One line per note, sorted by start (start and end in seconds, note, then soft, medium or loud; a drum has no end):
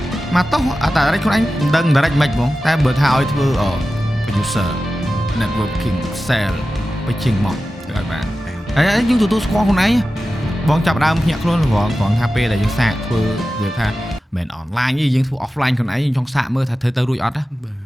0.00 0.11 F2 medium
0.00 0.11 C3 medium
0.00 0.11 F3 medium
0.00 2.30 D4 medium
0.00 2.30 D5 medium
0.00 2.30 F5 medium
0.00 2.30 A5 medium
0.11 0.56 D1 medium
0.11 0.49 D2 medium
0.11 0.49 A2 medium
0.11 0.86 F5 medium
0.11 snare loud
0.11 open hi-hat medium
0.58 0.84 D1 medium
0.58 0.84 D2 medium
0.58 0.85 A2 medium
0.58 0.85 D3 medium
0.58 kick loud
0.58 open hi-hat soft
0.84 1.29 G#1 medium
0.84 1.31 G#2 medium
0.84 1.31 D#3 medium
0.84 1.31 G#3 medium
0.84 1.56 D5 medium
0.84 kick medium
0.84 open hi-hat medium
1.31 1.58 F1 medium
1.31 1.57 F2 medium
1.31 1.58 C3 medium
1.31 1.58 F3 medium
1.31 open hi-hat soft
1.58 1.85 C5 medium
1.58 muted overdriven electric guitar stroke medium
1.58 muted fingered electric bass stroke soft
1.58 snare loud
1.58 open hi-hat medium
1.86 1.93 D5 medium
2.05 2.31 A1 medium
2.05 2.32 A2 medium
2.05 2.32 E3 medium
2.05 2.32 A3 medium
2.05 kick medium
2.05 open hi-hat soft
2.12 2.15 E5 medium
2.12 2.61 F5 medium
2.32 5.25 D4 medium
2.32 5.25 F4 medium
2.32 5.25 A4 medium
2.32 muted overdriven electric guitar stroke soft
2.32 muted fingered electric bass stroke soft
2.32 kick loud
2.32 open hi-hat medium
2.63 2.85 D5 medium
2.79 3.05 D2 medium
2.79 3.05 D3 medium
2.79 3.06 A3 medium
2.79 3.06 D4 loud
2.79 kick loud
2.79 open hi-hat soft
2.86 3.09 D5 medium
3.07 3.50 D1 medium
3.07 3.52 D2 medium
3.07 3.53 A2 medium
3.07 3.53 D3 loud
3.07 snare loud
3.07 open hi-hat medium
3.11 3.32 C5 medium
3.36 3.42 D5 medium
3.54 3.79 F1 medium
3.54 3.80 F2 medium
3.54 3.80 C3 medium
3.54 3.81 F3 loud
3.54 kick medium
3.54 open hi-hat soft
3.59 4.27 D5 medium
3.81 4.25 D1 medium
3.81 4.19 D2 medium
3.81 4.19 A2 medium
3.81 kick medium
3.81 open hi-hat medium
4.28 4.52 D1 medium
4.28 4.54 D2 medium
4.28 4.54 A2 medium
4.28 4.55 D3 medium
4.28 open hi-hat medium
4.34 4.57 C5 medium
4.55 4.98 F1 medium
4.55 5.00 F2 medium
4.55 5.01 C3 medium
4.55 5.01 F3 medium
4.55 snare loud
4.55 open hi-hat medium
4.60 4.80 C5 medium
4.84 5.07 D5 medium
5.02 5.27 D1 medium
5.02 5.23 D2 medium
5.02 5.23 A2 medium
5.02 open hi-hat soft
5.07 5.28 C5 medium
5.28 5.72 D1 medium
5.28 5.73 D2 medium
5.28 5.74 A2 medium
5.28 5.74 D3 loud
5.28 8.20 D4 medium
5.28 8.20 C5 medium
5.28 8.20 F5 medium
5.28 8.20 A5 medium
5.28 kick loud
5.28 open hi-hat medium
5.75 6.00 F1 medium
5.75 6.00 F2 medium
5.75 6.01 C3 medium
5.75 6.01 F3 medium
5.75 kick loud
5.75 open hi-hat soft
6.01 6.45 D1 medium
6.01 6.39 D2 medium
6.01 6.39 A2 medium
6.01 snare loud
6.01 open hi-hat medium
6.48 6.74 D1 medium
6.48 6.74 D2 medium
6.48 6.75 A2 medium
6.48 6.75 D3 medium
6.48 kick loud
6.48 open hi-hat soft
6.75 7.19 G#1 medium
6.75 7.20 G#2 medium
6.75 7.21 D#3 medium
6.75 7.21 G#3 medium
6.75 kick medium
6.75 open hi-hat medium
7.22 7.47 F1 medium
7.22 7.48 F2 medium
7.22 7.48 C3 medium
7.22 7.49 F3 medium
7.22 open hi-hat soft
7.48 muted overdriven electric guitar stroke medium
7.48 muted fingered electric bass stroke soft
7.48 snare loud
7.48 open hi-hat medium
7.95 8.21 A1 medium
7.95 8.21 A2 medium
7.95 8.21 E3 medium
7.95 8.22 A3 medium
7.95 kick medium
7.95 open hi-hat soft
8.21 11.13 D4 medium
8.21 11.13 F4 medium
8.21 11.14 A4 medium
8.21 11.13 D5 medium
8.21 muted overdriven electric guitar stroke soft
8.21 muted fingered electric bass stroke soft
8.21 kick loud
8.21 open hi-hat medium
8.68 8.94 D2 medium
8.68 8.94 D3 medium
8.68 8.95 A3 medium
8.68 8.95 D4 loud
8.68 kick medium
8.68 open hi-hat soft
8.94 9.39 D1 medium
8.94 9.41 D2 medium
8.94 9.41 A2 medium
8.94 9.41 D3 loud
8.94 snare loud
8.94 open hi-hat medium
9.42 9.68 F1 medium
9.42 9.68 F2 medium
9.42 9.68 C3 medium
9.42 9.69 F3 medium
9.42 kick loud
9.42 open hi-hat soft
9.69 10.13 D1 medium
9.69 10.07 D2 medium
9.69 10.07 A2 medium
9.69 kick medium
9.69 open hi-hat medium
10.16 10.41 D1 medium
10.16 10.42 D2 medium
10.16 10.42 A2 medium
10.16 10.43 D3 medium
10.16 open hi-hat soft
10.42 10.86 F1 medium
10.42 10.88 F2 medium
10.42 10.89 C3 medium
10.42 10.89 F3 loud
10.42 high tom medium
10.89 11.15 D1 medium
10.89 11.12 D2 medium
10.89 11.12 A2 medium
10.89 mid tom medium
11.05 snare medium
11.15 11.60 D1 medium
11.15 11.62 D2 medium
11.15 11.63 A2 medium
11.15 11.63 D3 loud
11.15 14.08 D4 medium
11.15 14.08 F5 medium
11.15 14.07 A5 medium
11.15 kick medium
11.15 open hi-hat medium
11.15 crash medium
11.63 11.88 F1 medium
11.63 11.90 F2 medium
11.63 11.90 C3 medium
11.63 11.90 F3 medium
11.63 kick loud
11.63 open hi-hat soft
11.90 12.34 D1 medium
11.90 12.28 D2 medium
11.90 12.28 A2 medium
11.90 12.43 F5 medium
11.90 snare loud
11.90 open hi-hat medium
12.37 12.62 D1 medium
12.37 12.63 D2 medium
12.37 12.63 A2 medium
12.37 12.64 D3 medium
12.37 kick loud
12.37 open hi-hat soft
12.43 12.64 E5 medium
12.64 13.08 G#1 medium
12.64 13.10 G#2 medium
12.64 13.10 D#3 medium
12.64 13.10 G#3 medium
12.64 13.40 D5 medium
12.64 kick loud
12.64 open hi-hat medium
13.10 13.36 F1 medium
13.10 13.37 F2 medium
13.10 13.37 C3 medium
13.10 13.37 F3 medium
13.10 open hi-hat soft
13.37 13.63 C5 medium
13.37 muted fingered electric bass stroke soft
13.37 muted overdriven electric guitar stroke soft
13.37 snare loud
13.37 open hi-hat medium
13.62 13.88 D5 medium
13.85 14.10 A1 medium
13.85 14.10 A2 medium
13.85 14.11 E3 medium
13.85 14.11 A3 medium
13.85 14.19 F5 medium
13.85 kick medium
13.85 open hi-hat soft
14.10 14.19 D4 medium
14.10 14.19 F4 medium
14.10 14.19 A4 medium
14.10 muted overdriven electric guitar stroke medium
14.10 muted fingered electric bass stroke soft
14.10 kick medium
14.10 open hi-hat medium